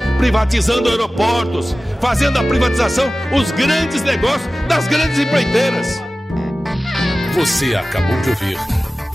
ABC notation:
X:1
M:4/4
L:1/16
Q:"Swing" 1/4=143
K:Bb
V:1 name="Muted trumpet"
d2 z12 z2 | z4 e2 _d2 =d2 B2 G2 D2 | ^D2 F2 _D2 C2 =B,2 ^D2 G2 ^A2 | A12 z4 |
z f d _d c _A B G A C F A G E F z |]
V:2 name="Grand piano"
[G,CFB]2 z4 [G,CFA]2 z2 [G,CFA]6 | z6 [G,CFA]6 z4 | [_G,=B,=E_A]2 [F,^A,^D=G]8 z6 | z2 [F,B,EG]6 z4 [F,B,EG]4 |
z2 [F,B,EG]6 z4 [D,G,CG]4 |]
V:3 name="Upright bass" clef=bass
C,,6 z2 F,,8 | (3B,,,2 G,,,2 F,,,2 C,,4 D,,4 F,,4 | G,,2 z2 F,,4 (3^A,,2 G,,2 F,,2 =B,,4 | C,4 B,,4 G,,4 D,,4 |
C,,4 _A,,,4 B,,,4 F,,4 |]